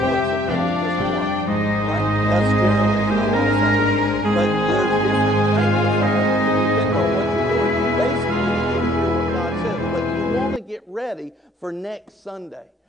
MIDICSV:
0, 0, Header, 1, 13, 480
1, 0, Start_track
1, 0, Tempo, 972447
1, 723, Time_signature, 3, 2, 24, 8
1, 723, Tempo, 933126
1, 1683, Tempo, 900901
1, 4083, Tempo, 940439
1, 4563, Tempo, 1008403
1, 5412, End_track
2, 0, Start_track
2, 0, Title_t, "Violin section"
2, 0, Program_c, 0, 48
2, 14, Note_on_c, 0, 79, 49
2, 53, Note_off_c, 0, 79, 0
2, 247, Note_on_c, 0, 79, 48
2, 287, Note_off_c, 0, 79, 0
2, 487, Note_on_c, 0, 79, 44
2, 527, Note_off_c, 0, 79, 0
2, 729, Note_on_c, 0, 80, 63
2, 2148, Note_off_c, 0, 80, 0
2, 2171, Note_on_c, 0, 80, 70
2, 3577, Note_off_c, 0, 80, 0
2, 3597, Note_on_c, 0, 80, 65
2, 5019, Note_off_c, 0, 80, 0
2, 5048, Note_on_c, 0, 80, 44
2, 5412, Note_off_c, 0, 80, 0
2, 5412, End_track
3, 0, Start_track
3, 0, Title_t, "Flute section"
3, 0, Program_c, 1, 73
3, 0, Note_on_c, 1, 79, 86
3, 115, Note_off_c, 1, 79, 0
3, 238, Note_on_c, 1, 74, 67
3, 721, Note_off_c, 1, 74, 0
3, 724, Note_on_c, 1, 75, 67
3, 1548, Note_off_c, 1, 75, 0
3, 1562, Note_on_c, 1, 79, 67
3, 1677, Note_on_c, 1, 82, 85
3, 1679, Note_off_c, 1, 79, 0
3, 2163, Note_off_c, 1, 82, 0
3, 2170, Note_on_c, 1, 80, 77
3, 2875, Note_on_c, 1, 77, 69
3, 2880, Note_off_c, 1, 80, 0
3, 3113, Note_off_c, 1, 77, 0
3, 3127, Note_on_c, 1, 75, 73
3, 3456, Note_off_c, 1, 75, 0
3, 3597, Note_on_c, 1, 76, 77
3, 4306, Note_off_c, 1, 76, 0
3, 4326, Note_on_c, 1, 77, 60
3, 4566, Note_off_c, 1, 77, 0
3, 4567, Note_on_c, 1, 76, 58
3, 4793, Note_on_c, 1, 72, 51
3, 4799, Note_off_c, 1, 76, 0
3, 4915, Note_off_c, 1, 72, 0
3, 4920, Note_on_c, 1, 74, 45
3, 5038, Note_on_c, 1, 72, 54
3, 5040, Note_off_c, 1, 74, 0
3, 5412, Note_off_c, 1, 72, 0
3, 5412, End_track
4, 0, Start_track
4, 0, Title_t, "Oboe"
4, 0, Program_c, 2, 68
4, 0, Note_on_c, 2, 79, 79
4, 243, Note_on_c, 2, 74, 68
4, 250, Note_off_c, 2, 79, 0
4, 723, Note_off_c, 2, 74, 0
4, 727, Note_on_c, 2, 75, 68
4, 1566, Note_on_c, 2, 79, 68
4, 1574, Note_off_c, 2, 75, 0
4, 1684, Note_on_c, 2, 82, 83
4, 1692, Note_off_c, 2, 79, 0
4, 2024, Note_off_c, 2, 82, 0
4, 2174, Note_on_c, 2, 80, 78
4, 2874, Note_on_c, 2, 77, 75
4, 2882, Note_off_c, 2, 80, 0
4, 3118, Note_on_c, 2, 75, 83
4, 3126, Note_off_c, 2, 77, 0
4, 3595, Note_off_c, 2, 75, 0
4, 3598, Note_on_c, 2, 76, 83
4, 4319, Note_on_c, 2, 77, 67
4, 4327, Note_off_c, 2, 76, 0
4, 4564, Note_on_c, 2, 76, 60
4, 4571, Note_off_c, 2, 77, 0
4, 4804, Note_on_c, 2, 72, 51
4, 4811, Note_off_c, 2, 76, 0
4, 4917, Note_on_c, 2, 74, 48
4, 4924, Note_off_c, 2, 72, 0
4, 5041, Note_on_c, 2, 72, 50
4, 5048, Note_off_c, 2, 74, 0
4, 5381, Note_off_c, 2, 72, 0
4, 5412, End_track
5, 0, Start_track
5, 0, Title_t, "Violin section"
5, 0, Program_c, 3, 48
5, 15, Note_on_c, 3, 76, 58
5, 247, Note_off_c, 3, 76, 0
5, 252, Note_on_c, 3, 77, 58
5, 489, Note_off_c, 3, 77, 0
5, 491, Note_on_c, 3, 79, 56
5, 726, Note_off_c, 3, 79, 0
5, 736, Note_on_c, 3, 72, 66
5, 2151, Note_off_c, 3, 72, 0
5, 2165, Note_on_c, 3, 72, 68
5, 3574, Note_off_c, 3, 72, 0
5, 3594, Note_on_c, 3, 71, 62
5, 5018, Note_off_c, 3, 71, 0
5, 5039, Note_on_c, 3, 71, 43
5, 5412, Note_off_c, 3, 71, 0
5, 5412, End_track
6, 0, Start_track
6, 0, Title_t, "Cello"
6, 0, Program_c, 4, 42
6, 0, Note_on_c, 4, 67, 100
6, 245, Note_on_c, 4, 62, 87
6, 253, Note_off_c, 4, 67, 0
6, 719, Note_on_c, 4, 63, 81
6, 727, Note_off_c, 4, 62, 0
6, 1567, Note_on_c, 4, 67, 77
6, 1575, Note_off_c, 4, 63, 0
6, 1684, Note_off_c, 4, 67, 0
6, 1687, Note_on_c, 4, 70, 116
6, 2168, Note_on_c, 4, 68, 88
6, 2176, Note_off_c, 4, 70, 0
6, 2879, Note_off_c, 4, 68, 0
6, 2883, Note_on_c, 4, 65, 85
6, 3118, Note_on_c, 4, 63, 91
6, 3126, Note_off_c, 4, 65, 0
6, 3598, Note_off_c, 4, 63, 0
6, 3600, Note_on_c, 4, 64, 92
6, 4326, Note_on_c, 4, 65, 69
6, 4334, Note_off_c, 4, 64, 0
6, 4565, Note_on_c, 4, 64, 75
6, 4572, Note_off_c, 4, 65, 0
6, 4800, Note_on_c, 4, 60, 59
6, 4807, Note_off_c, 4, 64, 0
6, 4930, Note_on_c, 4, 62, 55
6, 4937, Note_off_c, 4, 60, 0
6, 5047, Note_on_c, 4, 60, 63
6, 5054, Note_off_c, 4, 62, 0
6, 5412, Note_off_c, 4, 60, 0
6, 5412, End_track
7, 0, Start_track
7, 0, Title_t, "Clarinet"
7, 0, Program_c, 5, 71
7, 0, Note_on_c, 5, 67, 87
7, 243, Note_on_c, 5, 62, 66
7, 250, Note_off_c, 5, 67, 0
7, 723, Note_off_c, 5, 62, 0
7, 731, Note_on_c, 5, 63, 68
7, 1567, Note_on_c, 5, 67, 72
7, 1575, Note_off_c, 5, 63, 0
7, 1681, Note_on_c, 5, 70, 84
7, 1689, Note_off_c, 5, 67, 0
7, 2022, Note_off_c, 5, 70, 0
7, 2163, Note_on_c, 5, 68, 77
7, 2875, Note_on_c, 5, 65, 76
7, 2883, Note_off_c, 5, 68, 0
7, 3110, Note_on_c, 5, 63, 77
7, 3118, Note_off_c, 5, 65, 0
7, 3586, Note_off_c, 5, 63, 0
7, 3589, Note_on_c, 5, 64, 82
7, 4322, Note_on_c, 5, 65, 63
7, 4329, Note_off_c, 5, 64, 0
7, 4563, Note_on_c, 5, 64, 57
7, 4570, Note_off_c, 5, 65, 0
7, 4798, Note_on_c, 5, 60, 49
7, 4805, Note_off_c, 5, 64, 0
7, 4918, Note_on_c, 5, 62, 46
7, 4925, Note_off_c, 5, 60, 0
7, 5036, Note_off_c, 5, 62, 0
7, 5039, Note_on_c, 5, 60, 58
7, 5373, Note_off_c, 5, 60, 0
7, 5412, End_track
8, 0, Start_track
8, 0, Title_t, "Felt piano"
8, 0, Program_c, 6, 0
8, 0, Control_c, 6, 64, 127
8, 0, Note_on_c, 6, 41, 57
8, 0, Note_on_c, 6, 48, 45
8, 0, Note_on_c, 6, 55, 50
8, 0, Note_on_c, 6, 60, 42
8, 14, Note_on_c, 6, 72, 42
8, 150, Note_off_c, 6, 60, 0
8, 250, Note_on_c, 6, 60, 47
8, 392, Note_off_c, 6, 72, 0
8, 493, Note_off_c, 6, 55, 0
8, 493, Note_on_c, 6, 55, 36
8, 632, Note_off_c, 6, 60, 0
8, 707, Note_off_c, 6, 41, 0
8, 727, Note_off_c, 6, 55, 0
8, 727, Note_on_c, 6, 44, 57
8, 733, Control_c, 6, 64, 0
8, 738, Note_off_c, 6, 48, 0
8, 808, Control_c, 6, 64, 127
8, 980, Note_on_c, 6, 51, 44
8, 1214, Note_on_c, 6, 60, 46
8, 1357, Note_off_c, 6, 51, 0
8, 1455, Note_on_c, 6, 68, 46
8, 1591, Note_off_c, 6, 60, 0
8, 1684, Note_on_c, 6, 60, 54
8, 1834, Note_off_c, 6, 68, 0
8, 1926, Note_on_c, 6, 56, 45
8, 2071, Note_off_c, 6, 60, 0
8, 2147, Note_off_c, 6, 44, 0
8, 2173, Note_on_c, 6, 44, 57
8, 2174, Control_c, 6, 64, 0
8, 2258, Control_c, 6, 64, 127
8, 2309, Note_off_c, 6, 56, 0
8, 2404, Note_on_c, 6, 51, 51
8, 2640, Note_on_c, 6, 60, 51
8, 2784, Note_off_c, 6, 51, 0
8, 2877, Note_on_c, 6, 68, 51
8, 3019, Note_off_c, 6, 60, 0
8, 3118, Note_on_c, 6, 60, 58
8, 3257, Note_off_c, 6, 68, 0
8, 3357, Note_on_c, 6, 56, 49
8, 3500, Note_off_c, 6, 60, 0
8, 3578, Note_off_c, 6, 44, 0
8, 3596, Note_on_c, 6, 40, 55
8, 3598, Note_off_c, 6, 56, 0
8, 3604, Control_c, 6, 64, 0
8, 3690, Control_c, 6, 64, 127
8, 3838, Note_on_c, 6, 47, 46
8, 4087, Note_on_c, 6, 59, 42
8, 4224, Note_off_c, 6, 47, 0
8, 4327, Note_on_c, 6, 68, 43
8, 4467, Note_off_c, 6, 59, 0
8, 4572, Note_on_c, 6, 59, 44
8, 4706, Note_off_c, 6, 68, 0
8, 4808, Note_on_c, 6, 56, 35
8, 4945, Note_off_c, 6, 59, 0
8, 5019, Note_off_c, 6, 40, 0
8, 5046, Control_c, 6, 64, 0
8, 5053, Note_on_c, 6, 52, 40
8, 5137, Control_c, 6, 64, 127
8, 5190, Note_off_c, 6, 56, 0
8, 5294, Note_on_c, 6, 47, 32
8, 5412, Note_off_c, 6, 47, 0
8, 5412, Note_off_c, 6, 52, 0
8, 5412, End_track
9, 0, Start_track
9, 0, Title_t, "French horn section"
9, 0, Program_c, 7, 60
9, 0, Note_on_c, 7, 48, 86
9, 226, Note_off_c, 7, 48, 0
9, 242, Note_on_c, 7, 53, 64
9, 641, Note_off_c, 7, 53, 0
9, 725, Note_on_c, 7, 56, 67
9, 1549, Note_off_c, 7, 56, 0
9, 1566, Note_on_c, 7, 58, 69
9, 1684, Note_off_c, 7, 58, 0
9, 1694, Note_on_c, 7, 62, 83
9, 2171, Note_off_c, 7, 62, 0
9, 2175, Note_on_c, 7, 60, 78
9, 2868, Note_off_c, 7, 60, 0
9, 2879, Note_on_c, 7, 56, 78
9, 3115, Note_off_c, 7, 56, 0
9, 3121, Note_on_c, 7, 60, 74
9, 3590, Note_off_c, 7, 60, 0
9, 3607, Note_on_c, 7, 68, 81
9, 4311, Note_off_c, 7, 68, 0
9, 4323, Note_on_c, 7, 56, 62
9, 4564, Note_off_c, 7, 56, 0
9, 4575, Note_on_c, 7, 68, 52
9, 4800, Note_on_c, 7, 52, 48
9, 4803, Note_off_c, 7, 68, 0
9, 4915, Note_on_c, 7, 53, 49
9, 4918, Note_off_c, 7, 52, 0
9, 5037, Note_off_c, 7, 53, 0
9, 5037, Note_on_c, 7, 52, 56
9, 5412, Note_off_c, 7, 52, 0
9, 5412, End_track
10, 0, Start_track
10, 0, Title_t, "Harp"
10, 0, Program_c, 8, 46
10, 0, Note_on_c, 8, 41, 57
10, 0, Note_on_c, 8, 48, 45
10, 0, Note_on_c, 8, 55, 41
10, 13, Note_on_c, 8, 60, 42
10, 121, Note_off_c, 8, 55, 0
10, 127, Note_on_c, 8, 55, 40
10, 246, Note_on_c, 8, 57, 38
10, 362, Note_off_c, 8, 55, 0
10, 368, Note_on_c, 8, 55, 38
10, 449, Note_off_c, 8, 57, 0
10, 488, Note_on_c, 8, 53, 37
10, 603, Note_off_c, 8, 55, 0
10, 609, Note_on_c, 8, 55, 39
10, 689, Note_off_c, 8, 53, 0
10, 725, Note_on_c, 8, 44, 59
10, 744, Note_off_c, 8, 41, 0
10, 744, Note_off_c, 8, 55, 0
10, 745, Note_off_c, 8, 48, 0
10, 850, Note_on_c, 8, 56, 50
10, 965, Note_off_c, 8, 60, 0
10, 971, Note_on_c, 8, 60, 49
10, 1093, Note_on_c, 8, 58, 39
10, 1208, Note_off_c, 8, 60, 0
10, 1215, Note_on_c, 8, 60, 51
10, 1293, Note_off_c, 8, 58, 0
10, 1325, Note_off_c, 8, 56, 0
10, 1331, Note_on_c, 8, 56, 48
10, 1447, Note_off_c, 8, 60, 0
10, 1453, Note_on_c, 8, 60, 44
10, 1565, Note_off_c, 8, 56, 0
10, 1571, Note_on_c, 8, 56, 45
10, 1687, Note_on_c, 8, 58, 43
10, 1804, Note_off_c, 8, 56, 0
10, 1810, Note_on_c, 8, 56, 48
10, 1892, Note_off_c, 8, 58, 0
10, 1931, Note_on_c, 8, 55, 43
10, 2046, Note_off_c, 8, 56, 0
10, 2053, Note_on_c, 8, 56, 45
10, 2132, Note_off_c, 8, 55, 0
10, 2159, Note_off_c, 8, 44, 0
10, 2165, Note_on_c, 8, 44, 63
10, 2286, Note_on_c, 8, 51, 52
10, 2396, Note_off_c, 8, 60, 0
10, 2402, Note_on_c, 8, 60, 50
10, 2524, Note_on_c, 8, 58, 45
10, 2637, Note_off_c, 8, 60, 0
10, 2644, Note_on_c, 8, 60, 56
10, 2725, Note_off_c, 8, 58, 0
10, 2760, Note_off_c, 8, 56, 0
10, 2767, Note_on_c, 8, 56, 52
10, 2876, Note_off_c, 8, 60, 0
10, 2882, Note_on_c, 8, 60, 49
10, 2997, Note_off_c, 8, 56, 0
10, 3003, Note_on_c, 8, 56, 48
10, 3121, Note_on_c, 8, 58, 45
10, 3234, Note_off_c, 8, 56, 0
10, 3240, Note_on_c, 8, 56, 47
10, 3321, Note_off_c, 8, 58, 0
10, 3360, Note_on_c, 8, 55, 42
10, 3478, Note_off_c, 8, 56, 0
10, 3484, Note_on_c, 8, 56, 51
10, 3562, Note_off_c, 8, 55, 0
10, 3615, Note_off_c, 8, 44, 0
10, 3616, Note_off_c, 8, 51, 0
10, 3618, Note_off_c, 8, 60, 0
10, 3717, Note_off_c, 8, 56, 0
10, 3723, Note_on_c, 8, 56, 46
10, 3967, Note_on_c, 8, 57, 41
10, 4168, Note_off_c, 8, 57, 0
10, 4202, Note_off_c, 8, 56, 0
10, 4208, Note_on_c, 8, 56, 44
10, 4436, Note_off_c, 8, 56, 0
10, 4442, Note_on_c, 8, 56, 40
10, 4567, Note_on_c, 8, 57, 37
10, 4676, Note_off_c, 8, 56, 0
10, 4681, Note_on_c, 8, 56, 35
10, 4763, Note_off_c, 8, 57, 0
10, 4798, Note_on_c, 8, 65, 32
10, 4912, Note_off_c, 8, 56, 0
10, 4917, Note_on_c, 8, 56, 34
10, 5002, Note_off_c, 8, 65, 0
10, 5041, Note_on_c, 8, 52, 42
10, 5412, Note_off_c, 8, 52, 0
10, 5412, Note_off_c, 8, 56, 0
10, 5412, End_track
11, 0, Start_track
11, 0, Title_t, "Viola section"
11, 0, Program_c, 10, 48
11, 10, Note_on_c, 10, 60, 49
11, 50, Note_off_c, 10, 60, 0
11, 239, Note_on_c, 10, 60, 46
11, 278, Note_off_c, 10, 60, 0
11, 482, Note_on_c, 10, 60, 45
11, 522, Note_off_c, 10, 60, 0
11, 724, Note_on_c, 10, 56, 62
11, 2146, Note_off_c, 10, 56, 0
11, 2169, Note_on_c, 10, 56, 68
11, 3576, Note_off_c, 10, 56, 0
11, 3599, Note_on_c, 10, 56, 66
11, 5020, Note_off_c, 10, 56, 0
11, 5042, Note_on_c, 10, 56, 44
11, 5412, Note_off_c, 10, 56, 0
11, 5412, End_track
12, 0, Start_track
12, 0, Title_t, "Cello section"
12, 0, Program_c, 11, 48
12, 4, Note_on_c, 11, 41, 50
12, 43, Note_off_c, 11, 41, 0
12, 244, Note_on_c, 11, 41, 51
12, 284, Note_off_c, 11, 41, 0
12, 483, Note_on_c, 11, 41, 54
12, 522, Note_off_c, 11, 41, 0
12, 725, Note_on_c, 11, 44, 66
12, 2146, Note_off_c, 11, 44, 0
12, 2162, Note_on_c, 11, 44, 71
12, 3573, Note_off_c, 11, 44, 0
12, 3596, Note_on_c, 11, 40, 71
12, 5019, Note_off_c, 11, 40, 0
12, 5039, Note_on_c, 11, 40, 48
12, 5412, Note_off_c, 11, 40, 0
12, 5412, End_track
13, 0, Start_track
13, 0, Title_t, "Double bass section"
13, 0, Program_c, 12, 48
13, 9, Note_on_c, 12, 29, 49
13, 49, Note_off_c, 12, 29, 0
13, 248, Note_on_c, 12, 29, 53
13, 288, Note_off_c, 12, 29, 0
13, 493, Note_on_c, 12, 29, 45
13, 532, Note_off_c, 12, 29, 0
13, 731, Note_on_c, 12, 32, 69
13, 2149, Note_off_c, 12, 32, 0
13, 2164, Note_on_c, 12, 32, 72
13, 3573, Note_off_c, 12, 32, 0
13, 3595, Note_on_c, 12, 28, 70
13, 5019, Note_off_c, 12, 28, 0
13, 5034, Note_on_c, 12, 28, 48
13, 5412, Note_off_c, 12, 28, 0
13, 5412, End_track
0, 0, End_of_file